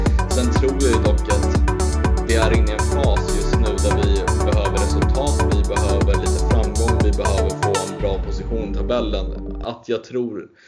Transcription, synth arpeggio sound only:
0.19 0.30 F#3 medium
0.31 0.41 F#3 medium
0.56 0.67 F#3 medium
0.68 0.78 F#3 medium
0.93 1.04 F#3 medium
1.05 1.15 F#3 medium
1.30 1.42 F#3 medium
1.43 1.52 F#3 medium
1.68 1.78 F#3 medium
1.80 1.89 F#3 medium
2.04 2.16 F#3 medium
2.17 2.26 F#3 medium
2.42 2.53 F#3 medium
2.54 2.64 F#3 medium
2.79 2.90 F#3 medium
2.92 3.01 F#3 medium
3.16 3.27 F#3 medium
3.28 3.38 F#3 medium
3.53 3.65 F#3 medium
3.66 3.75 F#3 medium
3.91 4.02 F#3 medium
4.03 4.13 F#3 medium
4.28 4.39 F#3 medium
4.40 4.49 F#3 medium
4.65 4.76 F#3 medium
4.77 4.87 F#3 medium
5.02 5.14 F#3 medium
5.15 5.24 F#3 medium
5.39 5.50 F#3 medium
5.52 5.61 F#3 medium
5.76 5.88 F#3 medium
5.89 5.98 F#3 medium
6.14 6.25 F#3 medium
6.26 6.36 F#3 medium
6.51 6.62 F#3 medium
6.63 6.73 F#3 medium
6.88 6.99 F#3 medium
7.00 7.10 F#3 medium
7.25 7.35 A3 medium
7.38 7.47 A3 loud
7.62 7.68 F#4 medium
7.75 7.80 A4 loud
7.99 8.09 G3 medium
8.24 8.36 G3 medium
8.37 8.46 G3 medium
8.62 8.73 G3 medium
8.74 8.84 G3 medium
8.99 9.10 G3 medium
9.11 9.21 G3 medium
9.36 9.47 G3 medium
9.48 9.58 G3 medium

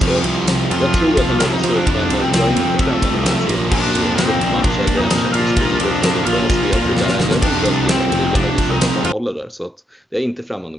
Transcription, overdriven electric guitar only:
0.01 0.23 F2 medium
0.01 0.23 C3 medium
0.01 0.24 F3 medium
0.24 0.47 F2 medium
0.24 0.46 C3 medium
0.24 0.48 F3 medium
0.47 0.69 F2 medium
0.47 0.70 C3 medium
0.47 0.71 F3 medium
0.71 0.92 F2 medium
0.71 0.93 C3 loud
0.71 0.94 F3 medium
0.94 1.15 F2 medium
0.94 1.16 C3 medium
0.94 1.17 F3 medium
1.17 1.38 F2 medium
1.17 1.39 C3 medium
1.17 1.40 F3 loud
1.39 1.62 F2 medium
1.39 1.63 C3 loud
1.39 1.64 F3 loud
1.63 1.85 F2 medium
1.63 1.85 C3 medium
1.63 1.87 F3 loud
1.86 2.08 F2 medium
1.86 2.09 C3 loud
1.86 2.10 F3 loud
2.09 2.31 F2 medium
2.09 2.32 C3 medium
2.09 2.33 F3 medium
2.33 2.54 F2 medium
2.33 2.55 C3 medium
2.33 2.56 F3 medium
2.55 2.78 F2 loud
2.55 2.78 C3 loud
2.55 2.79 F3 loud
2.79 3.00 F2 medium
2.79 3.01 C3 medium
2.79 3.02 F3 medium
3.01 3.23 F2 medium
3.01 3.24 C3 medium
3.01 3.25 F3 medium
3.24 3.47 F2 loud
3.24 3.47 C3 medium
3.24 3.48 F3 loud
3.47 3.71 A#2 loud
3.47 3.71 F3 loud
3.47 3.72 A#3 loud
3.71 3.94 A#2 medium
3.71 3.94 F3 loud
3.71 3.94 A#3 loud
3.94 4.16 A#2 medium
3.94 4.17 F3 medium
3.94 4.18 A#3 medium
4.17 4.40 A#2 medium
4.17 4.40 F3 medium
4.17 4.41 A#3 medium
4.40 4.62 A#2 medium
4.40 4.63 F3 medium
4.40 4.63 A#3 medium
4.63 4.85 A#2 medium
4.63 4.87 F3 medium
4.63 4.86 A#3 medium
4.86 5.08 A#2 medium
4.86 5.09 F3 medium
4.86 5.09 A#3 medium
5.09 5.31 A#2 medium
5.09 5.33 F3 loud
5.09 5.32 A#3 loud
5.32 5.55 A#2 medium
5.32 5.56 F3 medium
5.32 5.56 A#3 medium
5.56 5.79 A#2 medium
5.56 5.80 F3 medium
5.56 5.80 A#3 loud
5.80 6.01 A#2 medium
5.80 6.02 F3 medium
5.80 6.02 A#3 medium
6.02 6.24 A#2 medium
6.02 6.26 F3 medium
6.02 6.25 A#3 medium
6.26 6.48 A#2 medium
6.26 6.49 F3 medium
6.26 6.49 A#3 loud
6.49 6.71 A#2 medium
6.49 6.72 F3 medium
6.49 6.72 A#3 medium
6.72 6.94 A#2 medium
6.72 6.96 F3 medium
6.72 6.95 A#3 medium
6.95 7.17 A#2 medium
6.95 7.18 F3 loud
6.95 7.18 A#3 loud
7.18 7.40 A#2 medium
7.18 7.42 F3 medium
7.18 7.41 A#3 medium
7.42 7.65 F2 medium
7.42 7.65 C3 medium
7.42 7.66 F3 loud
7.65 7.87 F2 medium
7.65 7.87 C3 medium
7.65 7.89 F3 medium
7.88 8.10 F2 medium
7.88 8.10 C3 medium
7.88 8.11 F3 medium
8.11 8.33 F2 medium
8.11 8.33 C3 loud
8.11 8.35 F3 loud
8.34 8.56 F2 medium
8.34 8.57 C3 medium
8.34 8.58 F3 medium
8.57 8.79 F2 medium
8.57 8.79 C3 medium
8.57 8.81 F3 loud
8.80 9.02 F2 loud
8.80 9.02 C3 loud
8.80 9.04 F3 loud
9.03 9.12 F2 medium
9.03 9.12 C3 loud
9.03 9.12 F3 medium

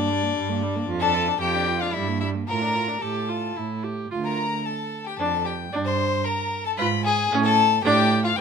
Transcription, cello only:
0.00 0.29 G2 medium
0.36 0.82 G2 loud
0.87 1.34 F2 loud
1.40 1.87 F2 loud
1.94 2.41 G2 medium
2.47 2.95 A2 medium
3.01 3.50 A2 medium
3.56 4.04 A2 medium
4.11 4.57 D2 medium
5.20 5.64 F2 medium
5.73 6.17 G2 medium
6.78 7.23 G#2 loud
7.32 7.76 A2 loud
7.84 8.29 A2 loud
8.38 8.41 A2 loud

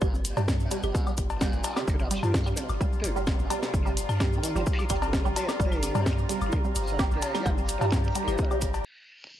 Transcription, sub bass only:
0.02 0.32 G1 loud
0.37 0.67 G2 medium
0.83 0.92 G1 loud
1.18 1.49 G1 loud
1.53 1.62 G1 loud
1.88 2.18 G1 loud
2.23 2.53 G2 medium
2.70 2.78 G1 loud
3.04 3.35 G1 medium
3.39 3.48 G1 loud
3.74 4.04 G1 loud
4.09 4.39 G2 medium
4.56 4.64 G1 loud
4.90 5.21 G1 medium
5.25 5.34 G1 loud
5.60 5.90 G1 loud
5.95 6.25 G2 medium
6.42 6.50 G1 loud
6.76 7.07 G1 loud
7.11 7.20 G1 loud
7.46 7.76 G1 loud
7.81 8.11 G2 medium
8.28 8.36 G1 loud
8.62 8.85 G1 loud

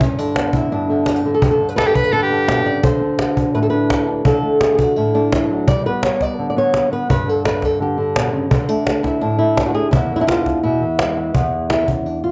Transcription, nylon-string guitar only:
0.00 0.71 G2 medium
0.00 0.18 C#4 medium
0.18 0.89 D3 medium
0.18 0.71 D4 loud
0.37 1.41 B3 soft
0.54 0.88 E4 medium
0.71 1.40 G2 medium
0.71 1.25 D4 medium
0.90 1.24 D3 medium
0.90 1.07 E4 medium
1.07 1.16 F#4 medium
1.16 1.34 G4 medium
1.25 1.59 D3 medium
1.34 1.43 A4 medium
1.42 2.82 G2 medium
1.42 1.50 G4 loud
1.51 1.69 A4 medium
1.60 2.12 D3 medium
1.69 1.75 B4 loud
1.76 1.86 B4 loud
1.86 2.04 A4 loud
2.04 2.12 B4 loud
2.13 2.29 D3 medium
2.13 2.83 B4 loud
2.30 2.82 D3 medium
2.48 2.65 B2 medium
2.66 2.84 C#3 medium
2.66 2.84 D5 loud
2.83 4.24 D3 medium
2.83 3.54 C5 loud
3.01 3.72 D4 medium
3.20 4.24 F#4 soft
3.54 4.24 A2 medium
3.54 3.62 B4 loud
3.63 3.69 A4 medium
3.70 4.07 D4 medium
3.70 4.26 B4 loud
4.07 4.42 D4 medium
4.25 5.32 D3 medium
4.25 4.61 A4 loud
4.43 5.13 A3 medium
4.61 4.74 G#4 medium
4.75 4.80 G#4 medium
4.80 4.96 F#4 medium
4.96 5.67 A2 medium
4.96 5.50 E4 medium
5.14 5.65 A3 medium
5.14 5.68 D4 medium
5.33 5.49 E3 medium
5.50 5.68 F#3 medium
5.68 7.08 G3 medium
5.68 5.85 D5 loud
5.86 6.55 B3 medium
5.86 6.03 B4 loud
6.05 6.22 C#5 medium
6.22 6.49 D5 loud
6.39 7.07 D3 medium
6.50 6.57 D5 medium
6.56 6.91 B3 medium
6.56 6.92 C#5 loud
6.92 7.07 B3 medium
6.92 7.09 B4 medium
7.09 8.49 G2 medium
7.09 7.29 B4 loud
7.27 7.79 D3 medium
7.27 7.46 A4 loud
7.46 7.65 B4 medium
7.65 7.81 A4 medium
7.80 7.96 D3 medium
7.80 8.52 G4 medium
7.98 8.49 D3 medium
8.16 8.33 B2 medium
8.33 8.51 C#3 medium
8.50 9.93 D3 medium
8.50 8.69 C4 medium
8.69 8.86 A3 medium
8.69 9.20 D4 loud
8.87 9.38 A3 soft
9.03 9.37 E4 medium
9.21 9.93 A2 medium
9.21 9.57 D4 loud
9.39 9.74 A3 medium
9.39 9.66 E4 medium
9.59 9.92 D4 soft
9.66 9.74 F#4 medium
9.75 9.91 A3 medium
9.75 9.91 G#4 loud
9.91 11.33 E2 medium
9.91 10.15 E4 loud
10.11 10.80 E3 medium
10.16 10.58 D4 medium
10.16 10.20 E4 loud
10.21 10.27 E4 medium
10.27 10.63 F4 loud
10.63 10.82 B2 medium
10.63 11.35 E4 medium
10.82 11.15 E3 medium
11.01 11.34 G#3 soft
11.17 11.33 E3 medium
11.34 12.31 E2 medium
11.34 11.88 B3 soft
11.34 11.69 G#4 soft
11.70 11.88 E4 medium
11.88 12.06 C#4 medium
12.06 12.23 D4 medium
12.24 12.31 F4 medium

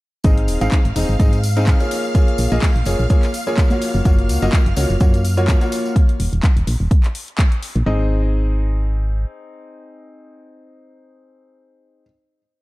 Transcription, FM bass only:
0.24 0.50 G#1 medium
0.48 0.57 D#1 medium
0.61 0.69 G#1 medium
0.85 0.93 G#1 medium
0.96 1.05 D#1 loud
1.09 1.16 G#1 medium
1.20 1.74 G#2 medium
2.39 2.48 A#1 medium
2.52 2.59 A#1 medium
2.76 2.83 A#1 medium
2.86 2.95 F1 loud
2.99 3.07 A#1 medium
3.94 4.02 F#1 medium
4.05 4.31 F#1 medium
4.29 4.38 C#2 medium
4.42 4.50 F#1 medium
4.66 4.74 F#1 medium
4.77 4.86 C#2 loud
4.90 4.97 F#1 medium
5.01 5.55 F#2 medium
6.20 6.29 D#1 medium
6.33 6.40 D#1 medium
6.57 6.64 D#1 medium
6.67 6.76 A#1 loud
6.80 6.88 D#1 medium
7.76 7.83 A#1 medium
7.86 9.25 G#1 medium

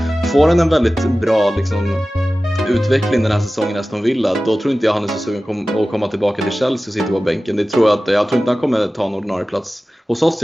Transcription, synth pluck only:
0.23 0.58 G#3 medium
0.23 0.58 B3 medium
0.23 0.58 E4 medium
0.23 0.58 B4 medium
0.97 1.91 A#3 medium
0.97 1.91 C#4 medium
0.97 1.91 F#4 medium
0.97 1.91 C#5 loud
2.58 2.79 G#3 medium
2.58 2.79 D#4 medium
2.58 2.79 F#4 medium
2.58 2.79 C5 medium
3.02 3.30 G#3 loud
3.02 3.30 D#4 medium
3.02 3.30 F#4 medium
3.02 3.30 C5 loud
3.61 3.96 G#3 medium
3.61 3.96 C#4 medium
3.61 3.96 E4 medium
3.61 3.96 B4 medium
4.35 4.69 G#3 medium
4.35 4.69 C#4 medium
4.35 4.70 E4 medium
4.35 4.70 B4 loud
5.08 5.36 G#3 loud
5.08 5.36 C#4 medium
5.08 5.36 E4 medium
5.08 5.36 C#5 loud
5.67 5.97 G#3 medium
5.67 5.97 C#4 medium
5.67 5.97 E4 medium
5.67 5.97 B4 loud
6.41 6.68 F#3 medium
6.41 6.69 C#4 medium
6.41 6.69 D#4 medium
6.41 6.69 A4 loud
7.00 7.34 F#3 medium
7.00 7.34 C#4 medium
7.00 7.34 D#4 medium
7.00 7.34 A4 loud
7.73 8.01 F#3 medium
7.73 8.01 C#4 medium
7.73 8.01 D#4 medium
7.73 8.01 A4 loud
8.32 8.66 G#3 medium
8.32 8.66 C#4 medium
8.32 8.67 E4 medium
8.32 8.67 B4 medium

